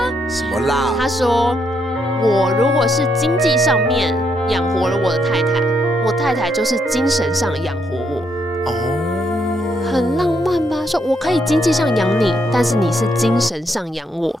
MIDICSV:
0, 0, Header, 1, 5, 480
1, 0, Start_track
1, 0, Key_signature, -5, "minor"
1, 0, Tempo, 949367
1, 994, Time_signature, 3, 2, 24, 8
1, 1957, Tempo, 988468
1, 2917, Tempo, 1015228
1, 3397, Tempo, 1102941
1, 4837, Tempo, 1065719
1, 5317, Tempo, 977199
1, 6430, End_track
2, 0, Start_track
2, 0, Title_t, "Soprano saxophone"
2, 0, Program_c, 0, 64
2, 32, Note_on_c, 0, 82, 74
2, 511, Note_on_c, 0, 81, 60
2, 519, Note_off_c, 0, 82, 0
2, 855, Note_off_c, 0, 81, 0
2, 990, Note_on_c, 0, 82, 66
2, 1227, Note_on_c, 0, 80, 69
2, 1234, Note_off_c, 0, 82, 0
2, 1472, Note_on_c, 0, 78, 62
2, 1480, Note_off_c, 0, 80, 0
2, 1711, Note_on_c, 0, 77, 67
2, 1718, Note_off_c, 0, 78, 0
2, 1954, Note_on_c, 0, 81, 69
2, 1961, Note_off_c, 0, 77, 0
2, 2190, Note_off_c, 0, 81, 0
2, 2193, Note_on_c, 0, 77, 61
2, 2429, Note_on_c, 0, 75, 64
2, 2436, Note_off_c, 0, 77, 0
2, 2668, Note_on_c, 0, 73, 58
2, 2675, Note_off_c, 0, 75, 0
2, 2914, Note_off_c, 0, 73, 0
2, 2918, Note_on_c, 0, 73, 56
2, 3156, Note_on_c, 0, 75, 60
2, 3163, Note_off_c, 0, 73, 0
2, 3877, Note_on_c, 0, 77, 58
2, 3883, Note_off_c, 0, 75, 0
2, 4313, Note_off_c, 0, 77, 0
2, 4361, Note_on_c, 0, 77, 58
2, 4583, Note_off_c, 0, 77, 0
2, 4596, Note_on_c, 0, 70, 78
2, 4837, Note_on_c, 0, 72, 73
2, 4843, Note_off_c, 0, 70, 0
2, 5316, Note_off_c, 0, 72, 0
2, 5319, Note_on_c, 0, 75, 110
2, 6042, Note_on_c, 0, 73, 91
2, 6049, Note_off_c, 0, 75, 0
2, 6430, Note_off_c, 0, 73, 0
2, 6430, End_track
3, 0, Start_track
3, 0, Title_t, "Clarinet"
3, 0, Program_c, 1, 71
3, 0, Note_on_c, 1, 66, 86
3, 270, Note_on_c, 1, 68, 85
3, 278, Note_off_c, 1, 66, 0
3, 514, Note_on_c, 1, 69, 77
3, 521, Note_off_c, 1, 68, 0
3, 990, Note_on_c, 1, 73, 102
3, 998, Note_off_c, 1, 69, 0
3, 1705, Note_off_c, 1, 73, 0
3, 1708, Note_on_c, 1, 75, 99
3, 1950, Note_on_c, 1, 69, 80
3, 1958, Note_off_c, 1, 75, 0
3, 2423, Note_off_c, 1, 69, 0
3, 2426, Note_on_c, 1, 70, 96
3, 3153, Note_on_c, 1, 72, 84
3, 3160, Note_off_c, 1, 70, 0
3, 3392, Note_on_c, 1, 70, 81
3, 3399, Note_off_c, 1, 72, 0
3, 3732, Note_off_c, 1, 70, 0
3, 3876, Note_on_c, 1, 69, 75
3, 5064, Note_off_c, 1, 69, 0
3, 5319, Note_on_c, 1, 61, 72
3, 5439, Note_on_c, 1, 65, 65
3, 5446, Note_off_c, 1, 61, 0
3, 5556, Note_on_c, 1, 61, 66
3, 5564, Note_off_c, 1, 65, 0
3, 5678, Note_on_c, 1, 65, 59
3, 5685, Note_off_c, 1, 61, 0
3, 5790, Note_off_c, 1, 65, 0
3, 5793, Note_on_c, 1, 61, 64
3, 5916, Note_on_c, 1, 65, 59
3, 5923, Note_off_c, 1, 61, 0
3, 6033, Note_on_c, 1, 61, 68
3, 6040, Note_off_c, 1, 65, 0
3, 6151, Note_on_c, 1, 65, 66
3, 6158, Note_off_c, 1, 61, 0
3, 6274, Note_off_c, 1, 65, 0
3, 6276, Note_on_c, 1, 61, 64
3, 6393, Note_on_c, 1, 65, 67
3, 6400, Note_off_c, 1, 61, 0
3, 6430, Note_off_c, 1, 65, 0
3, 6430, End_track
4, 0, Start_track
4, 0, Title_t, "Tenor saxophone"
4, 0, Program_c, 2, 66
4, 30, Note_on_c, 2, 63, 53
4, 268, Note_on_c, 2, 60, 61
4, 276, Note_off_c, 2, 63, 0
4, 506, Note_off_c, 2, 60, 0
4, 509, Note_on_c, 2, 60, 63
4, 1453, Note_off_c, 2, 60, 0
4, 1465, Note_on_c, 2, 58, 57
4, 1952, Note_on_c, 2, 60, 67
4, 1959, Note_off_c, 2, 58, 0
4, 2187, Note_off_c, 2, 60, 0
4, 2190, Note_on_c, 2, 60, 74
4, 2427, Note_on_c, 2, 61, 66
4, 2434, Note_off_c, 2, 60, 0
4, 2670, Note_on_c, 2, 63, 63
4, 2677, Note_off_c, 2, 61, 0
4, 2912, Note_on_c, 2, 65, 62
4, 2919, Note_off_c, 2, 63, 0
4, 3152, Note_on_c, 2, 61, 57
4, 3159, Note_off_c, 2, 65, 0
4, 3392, Note_on_c, 2, 63, 54
4, 3399, Note_off_c, 2, 61, 0
4, 3732, Note_off_c, 2, 63, 0
4, 3868, Note_on_c, 2, 65, 65
4, 5145, Note_off_c, 2, 65, 0
4, 5314, Note_on_c, 2, 53, 76
4, 5437, Note_on_c, 2, 58, 61
4, 5444, Note_off_c, 2, 53, 0
4, 5554, Note_on_c, 2, 53, 63
4, 5561, Note_off_c, 2, 58, 0
4, 5676, Note_on_c, 2, 58, 62
4, 5683, Note_off_c, 2, 53, 0
4, 5793, Note_off_c, 2, 58, 0
4, 5796, Note_on_c, 2, 53, 64
4, 5919, Note_on_c, 2, 58, 61
4, 5926, Note_off_c, 2, 53, 0
4, 6036, Note_on_c, 2, 53, 65
4, 6044, Note_off_c, 2, 58, 0
4, 6155, Note_on_c, 2, 58, 62
4, 6162, Note_off_c, 2, 53, 0
4, 6274, Note_off_c, 2, 58, 0
4, 6277, Note_on_c, 2, 53, 65
4, 6396, Note_on_c, 2, 58, 67
4, 6403, Note_off_c, 2, 53, 0
4, 6430, Note_off_c, 2, 58, 0
4, 6430, End_track
5, 0, Start_track
5, 0, Title_t, "Bass clarinet"
5, 0, Program_c, 3, 71
5, 0, Note_on_c, 3, 39, 58
5, 514, Note_on_c, 3, 41, 61
5, 521, Note_off_c, 3, 39, 0
5, 989, Note_off_c, 3, 41, 0
5, 992, Note_on_c, 3, 46, 66
5, 1953, Note_on_c, 3, 41, 60
5, 1961, Note_off_c, 3, 46, 0
5, 2426, Note_on_c, 3, 46, 67
5, 2433, Note_off_c, 3, 41, 0
5, 3254, Note_off_c, 3, 46, 0
5, 3394, Note_on_c, 3, 42, 59
5, 3873, Note_on_c, 3, 41, 59
5, 3880, Note_off_c, 3, 42, 0
5, 5165, Note_off_c, 3, 41, 0
5, 5316, Note_on_c, 3, 46, 79
5, 6430, Note_off_c, 3, 46, 0
5, 6430, End_track
0, 0, End_of_file